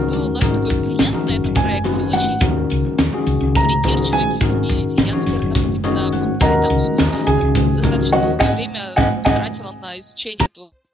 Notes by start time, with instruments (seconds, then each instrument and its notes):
Already playing: fretless electric bass C#2, tine electric piano D#3 G#3 C#4 F#4 A#4
0.00 low conga
0.13 closed hi-hat, high conga
0.28 fretless electric bass D#2
0.41 fretless electric bass G#1, tine electric piano D#3 G#3 C#4 F#4 A#4, kick, closed hi-hat, muted conga
0.69 fretless electric bass F#1, kick, closed hi-hat
0.85 muted fretless electric bass stroke, high conga
0.99 fretless electric bass G#1, snare, closed hi-hat, low conga
1.13 tine electric piano D#3 G#3 C#4 F#4 A#4, muted fretless electric bass stroke, muted conga, low conga
1.27 fretless electric bass F#1, closed hi-hat, low conga
1.44 fretless electric bass F#1
1.55 grand piano G#5, kick, snare, closed hi-hat, high conga
1.84 tine electric piano D#3 G#3 C#4 F#4 B4, closed hi-hat, muted conga
1.99 low conga
2.13 grand piano F#5, snare, closed hi-hat, high conga
2.28 fretless electric bass G#1
2.41 fretless electric bass D#2, tine electric piano D#3 G#3 C#4 F#4 A#4, kick, closed hi-hat, muted conga
2.70 fretless electric bass C#2, closed hi-hat
2.85 muted fretless electric bass stroke, high conga, low conga
2.98 fretless electric bass D#2, snare, closed hi-hat, low conga
3.13 tine electric piano D#3 G#3 C#4 F#4 G#4, muted fretless electric bass stroke, muted conga
3.27 fretless electric bass C#2, closed hi-hat, low conga
3.40 fretless electric bass C#2, low conga
3.55 grand piano A#5, kick, closed hi-hat, high conga
3.84 tine electric piano D#3 G#3 C#4 F#4 G#4, kick, closed hi-hat, muted conga
3.98 low conga
4.12 grand piano G#5, closed hi-hat, high conga
4.25 fretless electric bass A#1
4.41 fretless electric bass G#1, tine electric piano D#3 G#3 C#4 F#4 A#4, kick, closed hi-hat, muted conga
4.70 fretless electric bass F#1, kick, closed hi-hat
4.84 muted fretless electric bass stroke
4.98 fretless electric bass G#1, snare, closed hi-hat, low conga
5.13 tine electric piano D#3 G#3 C#4 F#4 C#5, muted fretless electric bass stroke, muted conga
5.26 fretless electric bass F#1, snare, closed hi-hat, low conga
5.42 fretless electric bass F#1, low conga
5.55 kick, snare, closed hi-hat, high conga
5.84 tine electric piano D#3 G#3 C#4 F#4 C#5 D#5, closed hi-hat, muted conga
6.00 low conga
6.12 tine electric piano F#5, closed hi-hat, high conga
6.27 fretless electric bass G#1
6.40 fretless electric bass D#2, tine electric piano D#3 G#3 C#4 F#4 A#4, grand piano A#4 D#5 F#5 A#5, kick, closed hi-hat, muted conga
6.69 fretless electric bass C#2, closed hi-hat
6.84 muted fretless electric bass stroke, high conga, low conga
6.98 fretless electric bass D#2, snare, closed hi-hat, low conga
7.12 tine electric piano D#3 G#3 C#4 F#4 G#4, muted fretless electric bass stroke, muted conga
7.26 fretless electric bass C#2, grand piano G#4 G#5, closed hi-hat, low conga
7.41 fretless electric bass C#2, low conga
7.55 kick, closed hi-hat, high conga
7.82 tine electric piano D#3 G#3 C#4 F#4 A#4, kick, closed hi-hat, muted conga
8.00 low conga
8.12 grand piano F#4 C#5 D#5 F#5, closed hi-hat, high conga
8.26 fretless electric bass D#2
8.39 fretless electric bass G#1, tine electric piano G#3 B3 D#4, grand piano D#5 F#5 G#5, kick, snare, high conga
8.96 fretless electric bass G#1, tine electric piano G#3 B3 D#4, grand piano D#5 F#5 G#5, kick, snare, high conga
9.25 fretless electric bass G#1, tine electric piano G#3 B3 D#4, grand piano D#5 F#5 G#5, kick, snare, high conga
10.40 fretless electric bass D#2, tine electric piano D#3 G#3 C#4 F#4 A#4, grand piano A#5, kick, crash, muted conga